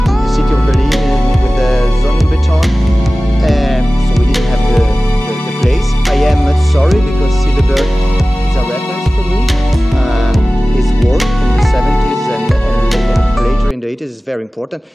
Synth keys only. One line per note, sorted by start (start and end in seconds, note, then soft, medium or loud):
0.04 2.58 D3 medium
0.04 2.59 A3 medium
0.04 2.59 B3 medium
0.04 2.60 C#4 medium
0.04 2.60 F#4 medium
2.62 3.48 C#3 medium
2.62 3.49 G3 medium
2.62 3.48 A3 medium
2.62 3.49 C4 medium
2.62 3.49 F4 medium
3.47 6.87 D3 medium
3.47 6.87 F#3 medium
3.47 6.88 A3 medium
3.47 6.88 B3 medium
3.47 6.89 F#4 medium
6.90 10.30 E3 medium
6.90 10.30 F#3 medium
6.90 9.02 A#3 medium
6.90 9.02 C#4 medium
6.90 9.03 F#4 medium
8.21 8.60 F#5 medium
8.63 9.03 A#5 medium
9.06 9.29 A#5 medium
9.31 9.48 F#5 medium
9.49 9.72 F#5 medium
9.74 9.91 A#3 medium
9.74 9.91 E4 medium
9.74 9.91 E5 medium
9.92 10.16 C#4 medium
9.92 10.15 F#4 medium
9.92 10.32 E5 medium
10.17 10.58 E4 medium
10.17 10.57 A#4 medium
10.33 12.87 D3 medium
10.33 12.87 F#3 medium
10.33 12.88 A3 medium
10.33 12.88 B3 medium
10.33 12.89 F#4 medium
12.91 13.71 D3 soft
12.91 13.71 F#3 soft
12.91 13.71 A3 soft
12.91 13.71 B3 soft
12.91 13.00 F4 soft
12.99 13.71 F#4 medium